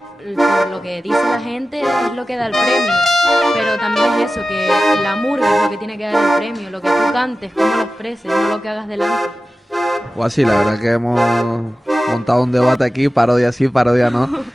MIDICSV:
0, 0, Header, 1, 3, 480
1, 0, Start_track
1, 0, Tempo, 359497
1, 21, Time_signature, 4, 2, 24, 8
1, 17029, End_track
2, 0, Start_track
2, 0, Title_t, "Trumpet"
2, 0, Program_c, 0, 56
2, 3373, Note_on_c, 0, 75, 99
2, 3853, Note_on_c, 0, 77, 107
2, 3873, Note_off_c, 0, 75, 0
2, 4076, Note_off_c, 0, 77, 0
2, 4084, Note_on_c, 0, 77, 108
2, 4566, Note_on_c, 0, 74, 96
2, 4586, Note_off_c, 0, 77, 0
2, 4798, Note_on_c, 0, 72, 93
2, 4818, Note_off_c, 0, 74, 0
2, 5035, Note_off_c, 0, 72, 0
2, 5043, Note_on_c, 0, 70, 87
2, 5278, Note_off_c, 0, 70, 0
2, 5286, Note_on_c, 0, 74, 91
2, 5399, Note_off_c, 0, 74, 0
2, 5522, Note_on_c, 0, 75, 90
2, 7400, Note_off_c, 0, 75, 0
2, 17029, End_track
3, 0, Start_track
3, 0, Title_t, "Accordion"
3, 0, Program_c, 1, 21
3, 494, Note_on_c, 1, 62, 86
3, 502, Note_on_c, 1, 65, 87
3, 506, Note_on_c, 1, 70, 103
3, 835, Note_off_c, 1, 62, 0
3, 838, Note_off_c, 1, 65, 0
3, 841, Note_off_c, 1, 70, 0
3, 1459, Note_on_c, 1, 62, 88
3, 1461, Note_on_c, 1, 65, 79
3, 1471, Note_on_c, 1, 70, 94
3, 1798, Note_off_c, 1, 62, 0
3, 1799, Note_off_c, 1, 65, 0
3, 1804, Note_off_c, 1, 70, 0
3, 2413, Note_on_c, 1, 60, 87
3, 2422, Note_on_c, 1, 65, 85
3, 2429, Note_on_c, 1, 68, 98
3, 2755, Note_off_c, 1, 60, 0
3, 2760, Note_off_c, 1, 65, 0
3, 2763, Note_off_c, 1, 68, 0
3, 3377, Note_on_c, 1, 60, 73
3, 3381, Note_on_c, 1, 65, 65
3, 3384, Note_on_c, 1, 68, 78
3, 3718, Note_off_c, 1, 60, 0
3, 3720, Note_off_c, 1, 65, 0
3, 3721, Note_off_c, 1, 68, 0
3, 4331, Note_on_c, 1, 62, 77
3, 4336, Note_on_c, 1, 65, 71
3, 4343, Note_on_c, 1, 70, 86
3, 4675, Note_off_c, 1, 62, 0
3, 4678, Note_off_c, 1, 65, 0
3, 4681, Note_off_c, 1, 70, 0
3, 5290, Note_on_c, 1, 62, 75
3, 5300, Note_on_c, 1, 65, 65
3, 5312, Note_on_c, 1, 70, 83
3, 5635, Note_off_c, 1, 62, 0
3, 5640, Note_off_c, 1, 65, 0
3, 5645, Note_off_c, 1, 70, 0
3, 6243, Note_on_c, 1, 63, 91
3, 6251, Note_on_c, 1, 68, 84
3, 6252, Note_on_c, 1, 72, 97
3, 6591, Note_off_c, 1, 63, 0
3, 6595, Note_off_c, 1, 68, 0
3, 6595, Note_off_c, 1, 72, 0
3, 7213, Note_on_c, 1, 63, 84
3, 7217, Note_on_c, 1, 68, 83
3, 7219, Note_on_c, 1, 72, 97
3, 7555, Note_off_c, 1, 63, 0
3, 7558, Note_off_c, 1, 68, 0
3, 7558, Note_off_c, 1, 72, 0
3, 8175, Note_on_c, 1, 62, 93
3, 8177, Note_on_c, 1, 65, 83
3, 8190, Note_on_c, 1, 70, 102
3, 8516, Note_off_c, 1, 62, 0
3, 8517, Note_off_c, 1, 65, 0
3, 8523, Note_off_c, 1, 70, 0
3, 9131, Note_on_c, 1, 62, 91
3, 9134, Note_on_c, 1, 65, 82
3, 9143, Note_on_c, 1, 70, 101
3, 9473, Note_off_c, 1, 62, 0
3, 9475, Note_off_c, 1, 65, 0
3, 9479, Note_off_c, 1, 70, 0
3, 10102, Note_on_c, 1, 64, 92
3, 10109, Note_on_c, 1, 67, 83
3, 10117, Note_on_c, 1, 72, 99
3, 10438, Note_off_c, 1, 64, 0
3, 10442, Note_off_c, 1, 67, 0
3, 10446, Note_off_c, 1, 72, 0
3, 11043, Note_on_c, 1, 64, 86
3, 11047, Note_on_c, 1, 67, 78
3, 11052, Note_on_c, 1, 72, 93
3, 11388, Note_off_c, 1, 64, 0
3, 11391, Note_off_c, 1, 67, 0
3, 11393, Note_off_c, 1, 72, 0
3, 12002, Note_on_c, 1, 65, 73
3, 12007, Note_on_c, 1, 68, 67
3, 12014, Note_on_c, 1, 72, 87
3, 12348, Note_off_c, 1, 65, 0
3, 12350, Note_off_c, 1, 68, 0
3, 12354, Note_off_c, 1, 72, 0
3, 12969, Note_on_c, 1, 65, 74
3, 12977, Note_on_c, 1, 68, 70
3, 12978, Note_on_c, 1, 72, 80
3, 13312, Note_off_c, 1, 65, 0
3, 13316, Note_off_c, 1, 68, 0
3, 13316, Note_off_c, 1, 72, 0
3, 13924, Note_on_c, 1, 65, 82
3, 13932, Note_on_c, 1, 68, 73
3, 13934, Note_on_c, 1, 72, 85
3, 14270, Note_off_c, 1, 65, 0
3, 14273, Note_off_c, 1, 68, 0
3, 14275, Note_off_c, 1, 72, 0
3, 14884, Note_on_c, 1, 65, 70
3, 14896, Note_on_c, 1, 68, 71
3, 14899, Note_on_c, 1, 72, 88
3, 15229, Note_off_c, 1, 65, 0
3, 15236, Note_off_c, 1, 68, 0
3, 15237, Note_off_c, 1, 72, 0
3, 15860, Note_on_c, 1, 63, 75
3, 15862, Note_on_c, 1, 67, 73
3, 15867, Note_on_c, 1, 72, 87
3, 16197, Note_off_c, 1, 63, 0
3, 16198, Note_off_c, 1, 67, 0
3, 16201, Note_off_c, 1, 72, 0
3, 16816, Note_on_c, 1, 67, 68
3, 16817, Note_on_c, 1, 63, 77
3, 16826, Note_on_c, 1, 72, 80
3, 17029, Note_off_c, 1, 63, 0
3, 17029, Note_off_c, 1, 67, 0
3, 17029, Note_off_c, 1, 72, 0
3, 17029, End_track
0, 0, End_of_file